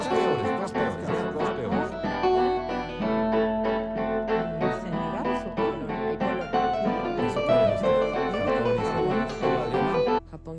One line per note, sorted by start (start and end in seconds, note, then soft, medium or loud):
0.00 0.11 D4 medium
0.10 0.36 D2 medium
0.10 0.31 D3 medium
0.10 0.31 A3 medium
0.10 0.31 C4 medium
0.10 0.40 F#4 medium
0.10 0.32 F#4 medium
0.10 0.32 A4 medium
0.43 0.70 D2 medium
0.43 0.54 D3 medium
0.43 0.54 A3 medium
0.43 0.54 C4 medium
0.43 0.54 F#4 medium
0.43 0.55 A4 medium
0.74 1.02 E2 medium
0.74 0.85 D3 medium
0.74 0.86 A3 medium
0.74 0.86 C4 medium
0.74 0.86 F#4 medium
0.74 0.86 A4 medium
1.07 1.58 F#2 medium
1.07 1.27 C#3 medium
1.07 1.27 E3 medium
1.07 1.28 A3 medium
1.07 1.28 C#4 medium
1.07 1.28 F#4 medium
1.39 1.50 C#3 medium
1.39 1.50 E3 medium
1.39 1.50 A3 medium
1.39 1.51 C#4 medium
1.39 1.51 F#4 medium
1.71 1.97 B1 medium
1.71 1.82 B2 medium
1.71 1.82 F#3 medium
1.71 1.83 A3 medium
1.71 1.83 D#4 medium
1.71 1.83 F#4 medium
1.92 2.04 E4 medium
2.03 2.80 E2 medium
2.03 2.23 E3 medium
2.03 2.24 B3 medium
2.03 2.24 D4 medium
2.03 2.24 D4 loud
2.03 2.24 G4 medium
2.23 2.56 F#4 loud
2.36 2.47 E3 medium
2.36 2.47 B3 medium
2.36 2.47 D4 medium
2.36 2.47 G4 medium
2.57 2.70 E4 medium
2.69 2.79 E3 medium
2.69 2.79 B3 medium
2.69 2.79 D4 medium
2.69 2.89 D4 medium
2.69 2.80 G4 medium
2.89 3.01 B3 medium
2.99 3.76 A1 medium
2.99 3.20 E3 medium
2.99 3.21 G3 medium
2.99 5.54 A3 medium
2.99 3.21 C#4 medium
2.99 3.21 E4 medium
2.99 3.21 A4 medium
3.32 3.43 E3 medium
3.32 3.43 G3 medium
3.32 3.43 C#4 medium
3.32 3.43 E4 medium
3.32 3.43 A4 loud
3.64 3.75 E3 medium
3.64 3.75 G3 medium
3.64 3.75 C#4 loud
3.64 3.75 E4 medium
3.64 3.76 A4 medium
3.95 4.47 D2 medium
3.95 4.17 D3 medium
3.95 4.17 A3 medium
3.95 4.17 C4 medium
3.95 4.17 F#4 medium
3.95 4.17 A4 medium
4.28 4.39 D3 medium
4.28 4.39 A3 medium
4.28 4.39 C4 medium
4.28 4.40 F#4 medium
4.28 4.40 A4 loud
4.60 4.86 B1 medium
4.60 4.71 B2 medium
4.60 4.72 F#3 medium
4.60 4.71 A3 medium
4.60 4.72 D#4 medium
4.60 4.72 F#4 medium
4.92 5.44 E2 medium
4.92 5.13 E3 medium
4.92 5.13 B3 medium
4.92 5.13 D4 medium
4.92 5.13 G4 medium
5.24 5.35 E3 medium
5.24 5.36 B3 medium
5.24 5.36 D4 medium
5.24 5.36 G4 medium
5.57 5.83 A1 medium
5.57 5.68 E3 medium
5.57 5.68 G3 medium
5.57 5.68 C#4 medium
5.57 5.68 E4 medium
5.57 5.68 A4 loud
5.89 6.15 D2 medium
5.89 6.09 D3 medium
5.89 6.09 A3 medium
5.89 6.09 C4 medium
5.89 6.09 F#4 medium
5.89 6.10 A4 medium
6.20 6.48 B1 medium
6.20 6.31 D3 medium
6.20 6.32 A3 medium
6.20 6.32 C4 medium
6.20 6.32 F#4 medium
6.20 6.32 A4 medium
6.20 6.41 G5 medium
6.41 6.53 F5 medium
6.53 6.81 A1 medium
6.53 6.64 D3 medium
6.53 6.64 A3 medium
6.53 6.64 C4 medium
6.53 6.64 F#4 medium
6.53 6.64 A4 medium
6.53 6.73 F#5 medium
6.73 6.85 E5 medium
6.85 7.11 G1 medium
6.85 7.05 D3 medium
6.85 7.05 F3 medium
6.85 7.06 B3 medium
6.85 7.05 D4 medium
6.85 7.06 G4 medium
6.85 7.05 D5 medium
7.05 7.17 F4 medium
7.17 7.44 B1 medium
7.17 7.29 D3 medium
7.17 7.29 F3 medium
7.17 7.29 B3 medium
7.17 7.29 D4 medium
7.17 7.29 G4 medium
7.17 7.36 A4 medium
7.36 7.48 D5 medium
7.49 7.77 C2 medium
7.49 7.61 D3 medium
7.49 7.61 F3 medium
7.49 7.61 B3 medium
7.49 7.61 D4 medium
7.49 7.61 G4 medium
7.49 7.69 E5 medium
7.69 7.81 D5 medium
7.80 8.58 D2 medium
7.80 8.03 D3 medium
7.80 8.03 A3 medium
7.80 8.03 C4 medium
7.80 8.03 F#4 medium
7.80 8.01 C5 medium
7.85 8.03 A4 medium
8.02 8.13 D5 medium
8.13 8.25 D3 medium
8.13 8.25 A3 medium
8.13 8.26 C4 medium
8.13 8.26 F#4 medium
8.13 8.26 A4 loud
8.13 8.33 F#5 loud
8.34 8.46 D5 medium
8.46 8.57 D3 medium
8.46 8.58 A3 medium
8.46 8.58 C4 medium
8.46 8.58 F#4 medium
8.46 8.58 A4 medium
8.46 8.65 C5 medium
8.65 8.77 B4 medium
8.77 9.55 A1 medium
8.77 8.99 D3 medium
8.77 8.99 A3 medium
8.77 8.99 C4 medium
8.77 8.99 F#4 medium
8.77 8.97 A4 medium
8.77 8.99 A4 medium
8.97 9.10 F#4 medium
9.10 9.21 D3 medium
9.10 9.21 A3 medium
9.10 9.21 C4 medium
9.10 9.29 E4 medium
9.10 9.21 F#4 medium
9.10 9.22 A4 medium
9.29 9.42 G4 medium
9.42 9.53 D3 medium
9.42 9.54 A3 medium
9.42 9.54 C4 medium
9.42 9.61 F#4 medium
9.42 9.54 F#4 medium
9.42 9.54 A4 medium
9.61 9.73 A4 medium
9.73 10.20 G1 medium
9.73 9.94 D3 medium
9.73 9.95 F3 medium
9.73 9.95 B3 medium
9.73 9.95 D4 medium
9.73 9.93 G4 medium
9.73 9.95 G4 medium
9.94 10.06 B4 loud
10.06 10.17 D3 medium
10.06 10.17 F3 medium
10.06 10.18 B3 medium
10.06 10.18 D4 medium
10.06 10.18 G4 medium
10.06 10.20 A4 medium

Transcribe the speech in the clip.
escaso? peores, dos Japón, peores, ya, Japón. dos Japón peores. Japón y, y Senegal, y supongo. Polonia. Y Polonia. Sí, yo Eso creen ustedes. Polonia. Yo Japón diría y Japón Polonia. y ¿Tú. Adriana? Japón